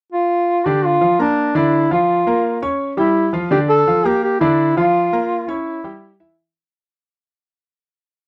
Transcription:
0.12 F4
0.66 D3 D4 G4 D5
0.85 F4
1.01 F3 F4 F5
1.19 A#3 D4 A#4 A#5
1.55 D3 D4 E4 D5
1.91 F3 F4 F5
2.27 A#3 A#4 A#5
2.62 C#4 C#5 C#6
2.97 G3 E4 G4 G5
3.33 F3 F4 F5
3.51 D3 D4 G4 D5
3.69 A4
3.87 F3 F4 F5
4.05 A#3 G4 A#4 A#5
4.24 G4
4.40 D3 D4 E4 D5
4.77 F3 F4 F5
5.13 A#3 A#4 A#5
5.48 C#4 E4 C#5 C#6
5.84 G3 G4 G5
6.20 E3 E4 E5

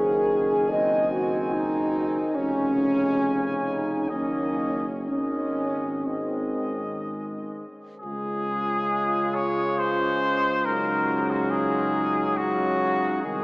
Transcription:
Already playing: F#1 D#3 C#4 G#4 G#5
0.70 C4 D#5
1.11 F#4
1.52 D#4
2.33 F1 C#3 C#4 G#5
3.63 D#4
4.09 F#1 D#3 A#3 C#4 D#5
5.06 G#1 D#3 G#3 C#4 D#5
6.05 D#3 G#3 C4 D#5
8.00 C#3 G#3 F4 G#4
8.04 C#2
9.35 C#5
9.78 C5
10.65 C#3 F#3 D#4 A#4
11.30 F#4
11.50 G#4
12.37 C#3 F#3 D#4 F#4
13.22 C2 D#3 G#3 D#4 G#4

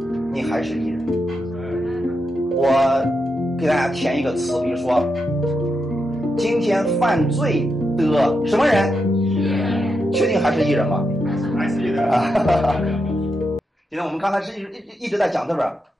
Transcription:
Already playing: A#2 A#3 D#4 G4 A#5 D#6 G6
0.10 A#3
0.43 D#4
0.75 A#3
1.07 F2 A4
1.39 F3
1.71 F4
2.04 C4
2.35 F4
2.51 C5
2.69 C4
3.02 C3 F5
3.37 F3
3.69 F4
4.01 C4
4.33 F4
4.48 D#5
4.66 C4
4.96 F2 D5
5.27 D3
5.43 A#4
5.60 F4
5.90 A#3
6.23 D4
6.37 A#4
6.54 A#3
6.85 F3 C5
7.17 D3
7.48 F4
7.81 A#3
8.11 D4
8.26 A#4
8.41 A#3
8.72 G2 A#4
9.04 G3
9.36 D4
9.69 A#3
10.00 G4
10.14 C5
10.32 A#3
10.60 D3 D5
10.90 G3
11.21 D4
11.53 A#3
11.84 G4
11.97 F5
12.14 A#3
12.44 D#2 D#5
12.78 G3
13.09 D#4
13.40 A#4

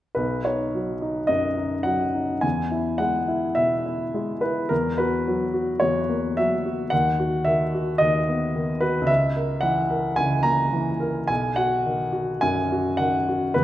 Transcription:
0.15 B1 B4
0.45 D#4 C#5
0.74 F#3
1.02 D#4
1.27 F#2 D#5
1.57 D#4
1.83 F#3 F#5
2.15 D#4
2.41 E2 G#5
2.71 E4
2.98 G#3 F#5
3.28 E4
3.55 B2 E5
3.86 E4
4.14 G#3
4.41 E4 B4
4.69 E2 A#4
4.98 F#4 B4
5.27 F#3
5.54 F#4
5.80 E2 C#5
6.09 A#3
6.37 F#3 E5
6.66 F#4
6.90 D#2 F#5
7.20 F#4
7.45 D#3 E5
7.74 F#4
7.98 D#2 D#5
8.29 B3
8.56 D#3
8.81 F#4 B4
9.01 C#2
9.07 E5
9.36 A#4
9.61 E3 F#5
9.90 A#4
10.16 C#2 G#5
10.43 A#3 A#5
10.73 E3
11.00 A#4
11.28 B1 G#5
11.56 F#4 F#5
11.86 D#3
12.12 F#4
12.41 F#2 G#5
12.72 F#4
12.97 D#3 F#5
13.29 F#4
13.54 E2 B4

